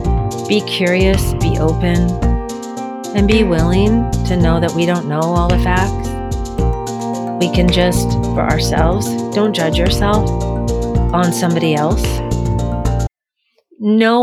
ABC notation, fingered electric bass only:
X:1
M:4/4
L:1/8
Q:1/4=110
K:Cdor
V:1 name="Fingered electric bass" clef=bass
B,,, z3 F,,, B,,,3 | B,,, z4 B,,,2 B,,, | B,,, z3 B,,, F,,,3 | B,,, z4 B,,,2 B,,, |
B,,, z3 F,,, B,,,3 | B,,, z4 B,,,2 B,,, |]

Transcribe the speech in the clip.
Be curious, be open, and be willing to know that we don't know all the facts. We can just, for ourselves, don't judge yourself on somebody else. No